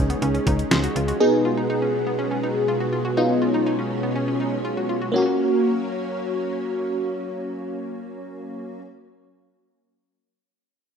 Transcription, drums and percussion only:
0.10 closed hi-hat
0.22 closed hi-hat
0.35 closed hi-hat
0.47 kick, closed hi-hat
0.59 closed hi-hat
0.71 snare, closed hi-hat
0.84 closed hi-hat
0.96 closed hi-hat
1.08 closed hi-hat

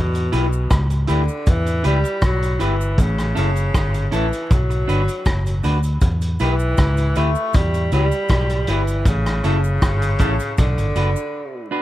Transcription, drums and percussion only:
0.15 closed hi-hat, cabasa
0.32 closed hi-hat, cabasa
0.53 cabasa
0.70 kick, cross-stick, closed hi-hat, cabasa
0.90 closed hi-hat, cabasa
1.07 closed hi-hat, cabasa
1.28 cabasa
1.46 kick, closed hi-hat, cabasa
1.66 closed hi-hat, cabasa
1.84 closed hi-hat, cabasa
2.04 closed hi-hat, cabasa
2.22 kick, cross-stick, closed hi-hat, cabasa
2.42 closed hi-hat, cabasa
2.60 closed hi-hat, cabasa
2.81 cabasa
2.98 kick, closed hi-hat, cabasa
3.18 cross-stick, closed hi-hat, cabasa
3.37 closed hi-hat, cabasa
3.56 closed hi-hat, cabasa
3.74 kick, cross-stick, closed hi-hat, cabasa
3.94 closed hi-hat, cabasa
4.12 closed hi-hat, cabasa
4.33 closed hi-hat, cabasa
4.51 kick, closed hi-hat, cabasa
4.70 closed hi-hat, cabasa
4.89 closed hi-hat, cabasa
5.08 closed hi-hat, cabasa
5.26 kick, cross-stick, closed hi-hat, cabasa
5.46 closed hi-hat, cabasa
5.64 closed hi-hat, cabasa
5.83 closed hi-hat, cabasa
6.01 kick, closed hi-hat, cabasa
6.21 closed hi-hat, cabasa
6.39 closed hi-hat, cabasa
6.59 cabasa
6.77 kick, cross-stick, closed hi-hat, cabasa
6.97 closed hi-hat, cabasa
7.15 closed hi-hat, cabasa
7.35 cabasa
7.53 kick, closed hi-hat, cabasa
7.74 closed hi-hat, cabasa
7.92 closed hi-hat, cabasa
8.11 closed hi-hat, cabasa
8.29 kick, cross-stick, closed hi-hat, cabasa
8.49 closed hi-hat, cabasa
8.67 closed hi-hat, cabasa
8.87 closed hi-hat, cabasa
9.05 kick, closed hi-hat, cabasa
9.26 cross-stick, closed hi-hat, cabasa
9.44 closed hi-hat, cabasa
9.64 cabasa
9.82 kick, cross-stick, closed hi-hat, cabasa
10.02 closed hi-hat, cabasa
10.19 kick, closed hi-hat, cabasa
10.40 closed hi-hat, cabasa
10.58 kick, closed hi-hat, cabasa
10.78 closed hi-hat, cabasa
10.96 closed hi-hat, cabasa
11.16 cabasa

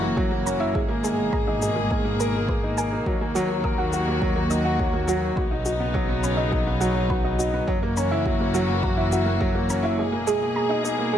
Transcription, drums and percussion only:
0.17 kick
0.47 shaker
0.75 kick
1.04 shaker
1.33 kick
1.62 shaker
1.91 kick
2.20 shaker
2.49 kick
2.78 shaker
3.06 kick
3.35 shaker
3.64 kick
3.93 shaker
4.22 kick
4.50 shaker
4.79 kick
5.08 shaker
5.37 kick
5.65 shaker
5.95 kick
6.23 shaker
6.52 kick
6.81 shaker
7.10 kick
7.39 shaker
7.68 kick
7.97 shaker
8.26 kick
8.54 shaker
8.83 kick
9.12 shaker
9.41 kick
9.69 shaker
10.27 shaker
10.85 shaker

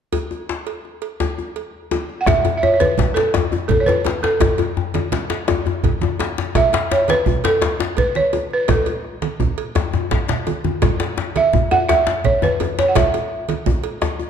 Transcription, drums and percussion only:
0.13 cowbell, djembe bass
0.31 djembe tone
0.49 djembe slap
0.67 cowbell
0.85 djembe slap
1.02 cowbell
1.20 cowbell, djembe slap, djembe bass
1.38 djembe slap, djembe tone
1.56 cowbell
1.91 cowbell, djembe slap, djembe tone
2.10 djembe slap
2.26 bombo rim, bombo low, cowbell, djembe slap, djembe tone, low conga, djembe bass
2.45 cowbell, djembe tone
2.63 djembe tone
2.80 cowbell, djembe slap, high conga, djembe tone
2.98 bombo low, djembe slap, djembe tone, low conga
3.16 cowbell, djembe slap
3.34 bombo rim, cowbell, djembe slap, djembe tone, djembe bass
3.52 djembe tone
3.69 bombo low, cowbell, djembe tone, low conga
3.86 djembe slap, high conga, djembe tone
4.04 cowbell, djembe slap, high conga, djembe tone
4.22 djembe slap, high conga
4.40 bombo rim, bombo low, cowbell, djembe slap, djembe tone, low conga, djembe bass
4.58 cowbell, djembe tone
4.77 djembe tone
4.94 cowbell, djembe slap, high conga, djembe tone
5.12 djembe slap, djembe tone, low conga
5.30 cowbell, djembe slap
5.48 bombo rim, cowbell, djembe slap, djembe tone, djembe bass
5.66 djembe tone
5.83 bombo low, cowbell, djembe tone, low conga
6.01 djembe slap, high conga, djembe tone
6.19 cowbell, djembe slap, djembe tone
6.37 djembe slap, high conga
6.55 bombo rim, bombo low, cowbell, djembe slap, low conga, djembe bass
6.73 cowbell, djembe slap, djembe tone
6.92 djembe slap
7.08 cowbell, djembe slap, high conga
7.26 bombo low, djembe tone, low conga
7.44 cowbell, djembe slap
7.62 bombo rim, cowbell, djembe slap, djembe bass
7.80 djembe slap, djembe tone
7.97 bombo low, cowbell, low conga
8.15 djembe slap, high conga
8.33 cowbell, djembe tone, high conga
8.51 high conga
8.68 bombo rim, bombo low, cowbell, djembe slap, high conga, djembe bass, low conga
8.86 cowbell, djembe slap, djembe tone
9.05 bombo rim
9.22 bombo rim, cowbell, djembe slap, high conga
9.40 bombo rim, bombo low, djembe tone, high conga, low conga
9.58 cowbell
9.75 bombo rim, cowbell, djembe slap, djembe tone, djembe bass
9.93 djembe slap, djembe tone, low conga
10.11 bombo rim, bombo low, cowbell, djembe slap, low conga
10.28 djembe slap, low conga
10.47 bombo rim, cowbell, djembe tone, high conga
10.64 bombo rim, djembe slap, djembe tone, high conga
10.82 bombo rim, bombo low, cowbell, djembe slap, djembe tone, djembe bass, low conga
11.00 cowbell, djembe slap, djembe tone
11.18 djembe slap
11.36 cowbell, djembe slap, high conga
11.53 bombo low, djembe tone, low conga
11.71 cowbell, djembe slap, djembe tone
11.89 bombo rim, cowbell, djembe slap, djembe bass
12.07 djembe slap, djembe tone
12.24 bombo low, cowbell, low conga
12.42 djembe slap, djembe tone, high conga
12.60 cowbell, djembe tone, high conga
12.78 djembe slap, high conga
12.95 bombo rim, bombo low, cowbell, djembe slap, low conga, djembe bass
13.14 cowbell, djembe tone
13.48 cowbell, djembe slap, high conga
13.66 bombo low, djembe tone, low conga
13.84 cowbell, djembe slap
14.02 bombo rim, cowbell, djembe slap, djembe bass
14.19 djembe tone

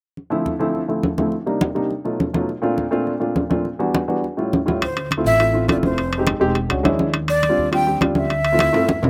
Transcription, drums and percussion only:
0.17 high conga
0.32 high conga
0.46 high conga
0.61 high conga
0.75 high conga
0.90 high conga
1.03 high conga
1.18 high conga
1.32 high conga
1.47 high conga
1.61 high conga
1.76 high conga
1.90 high conga
2.05 high conga
2.20 high conga
2.34 high conga
2.49 high conga
2.63 high conga
2.78 high conga
2.93 high conga
3.07 high conga
3.21 high conga
3.36 high conga
3.51 high conga
3.65 high conga
3.80 high conga
3.95 high conga
4.10 high conga
4.24 high conga
4.39 high conga
4.53 high conga
4.68 high conga
4.82 high conga, high timbale
4.97 high conga, high timbale
5.11 high conga, high timbale
5.26 high conga
5.40 high conga, high timbale
5.55 high conga
5.69 high conga, high timbale
5.83 high conga
5.98 high conga, high timbale
6.13 high conga, high timbale
6.27 high conga, high timbale
6.42 high conga
6.55 high conga, high timbale
6.70 high conga, high timbale
6.85 high conga, high timbale, low timbale
6.99 high conga
7.14 high conga, high timbale
7.28 high conga, high timbale
7.43 high conga, high timbale
7.58 high conga
7.72 high conga, high timbale
7.87 high conga
8.01 high conga, high timbale
8.15 high conga
8.30 high conga, high timbale
8.45 high conga, high timbale
8.59 high conga, high timbale
8.73 high conga, high timbale
8.89 high conga
9.03 low conga, high timbale

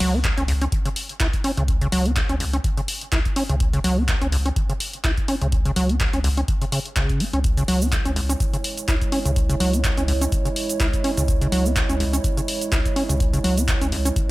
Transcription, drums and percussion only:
0.00 open hi-hat
0.24 kick, clap, closed hi-hat
0.38 closed hi-hat
0.48 open hi-hat
0.61 closed hi-hat
0.72 kick, closed hi-hat
0.85 closed hi-hat
0.96 open hi-hat
1.09 closed hi-hat
1.20 kick, clap, closed hi-hat
1.33 kick, closed hi-hat
1.44 open hi-hat
1.57 closed hi-hat
1.68 kick, closed hi-hat
1.81 closed hi-hat
1.92 open hi-hat
2.05 closed hi-hat
2.16 kick, clap, closed hi-hat
2.29 closed hi-hat
2.40 open hi-hat
2.53 closed hi-hat
2.64 kick, closed hi-hat
2.77 closed hi-hat
2.88 open hi-hat
3.01 closed hi-hat
3.12 kick, clap, closed hi-hat
3.25 kick, closed hi-hat
3.36 open hi-hat
3.49 closed hi-hat
3.60 kick, closed hi-hat
3.73 closed hi-hat
3.84 open hi-hat
4.08 kick, clap, closed hi-hat
4.22 closed hi-hat
4.32 open hi-hat
4.46 closed hi-hat
4.56 kick, closed hi-hat
4.70 closed hi-hat
4.80 open hi-hat
4.93 closed hi-hat
5.04 kick, clap, closed hi-hat
5.17 kick, closed hi-hat
5.28 open hi-hat
5.41 closed hi-hat
5.52 kick, closed hi-hat
5.65 closed hi-hat
5.76 open hi-hat
5.89 closed hi-hat
6.00 kick, clap, closed hi-hat
6.13 closed hi-hat
6.24 open hi-hat
6.37 closed hi-hat
6.48 kick, closed hi-hat
6.62 closed hi-hat
6.72 open hi-hat
6.86 closed hi-hat
6.96 kick, clap, closed hi-hat
7.09 kick, closed hi-hat
7.20 open hi-hat
7.33 closed hi-hat
7.44 kick, closed hi-hat, shaker
7.57 closed hi-hat, shaker
7.68 open hi-hat
7.82 shaker
7.92 kick, clap, closed hi-hat, shaker
8.05 closed hi-hat, shaker
8.16 open hi-hat
8.30 closed hi-hat, shaker
8.40 kick, closed hi-hat, shaker
8.54 closed hi-hat, shaker
8.64 open hi-hat
8.77 closed hi-hat, shaker
8.88 kick, clap, closed hi-hat, shaker
9.01 kick, closed hi-hat, shaker
9.12 open hi-hat
9.25 closed hi-hat, shaker
9.36 kick, closed hi-hat, shaker
9.50 closed hi-hat, shaker
9.60 open hi-hat
9.73 closed hi-hat, shaker
9.84 kick, clap, closed hi-hat, shaker
9.97 closed hi-hat, shaker
10.08 open hi-hat
10.21 closed hi-hat, shaker
10.32 kick, closed hi-hat, shaker
10.45 closed hi-hat, shaker
10.56 open hi-hat
10.69 closed hi-hat, shaker
10.80 kick, clap, closed hi-hat, shaker
10.93 kick, closed hi-hat, shaker
11.04 open hi-hat
11.17 closed hi-hat, shaker
11.28 kick, closed hi-hat, shaker
11.41 closed hi-hat, shaker
11.52 open hi-hat
11.66 shaker
11.76 kick, clap, closed hi-hat, shaker
11.90 closed hi-hat, shaker
12.00 open hi-hat
12.13 closed hi-hat, shaker
12.24 kick, closed hi-hat, shaker
12.37 closed hi-hat, shaker
12.48 open hi-hat
12.61 closed hi-hat, shaker
12.72 kick, clap, closed hi-hat, shaker
12.85 kick, closed hi-hat, shaker
12.96 open hi-hat
13.10 closed hi-hat, shaker
13.20 kick, closed hi-hat, shaker
13.34 closed hi-hat, shaker
13.44 open hi-hat
13.57 closed hi-hat, shaker
13.68 kick, clap, closed hi-hat, shaker
13.81 closed hi-hat, shaker
13.92 open hi-hat
14.05 closed hi-hat, shaker
14.16 kick, closed hi-hat, shaker

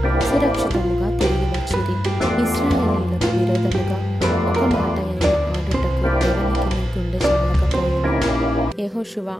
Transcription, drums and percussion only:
0.20 kick, snare, hi-hat pedal, ride
0.54 ride
0.70 kick, ride
1.20 kick, snare, hi-hat pedal, ride
1.54 ride
1.71 kick, ride
2.04 ride
2.21 kick, snare, hi-hat pedal
2.54 ride
2.71 kick, ride
3.21 kick, snare, hi-hat pedal, ride
3.55 ride
3.71 kick, ride
4.21 kick, snare, hi-hat pedal, ride
4.54 ride
4.71 kick, ride
5.21 kick, snare, hi-hat pedal, ride
5.54 ride
5.71 kick, ride
6.21 kick, snare, hi-hat pedal, ride
6.55 ride
6.71 kick, ride
7.21 kick, snare, hi-hat pedal, ride
7.54 kick, ride
7.71 kick, ride
8.21 kick, snare, hi-hat pedal, ride

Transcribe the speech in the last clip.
సురక్షితముగా తిరిగి వచ్చిరి. ఇస్రాయేలీలకు విరోధముగా ఒక మాట అయిన ఆడుటకు ఎవనికి నీ గుండె చాలకపోయెను. యహోషువ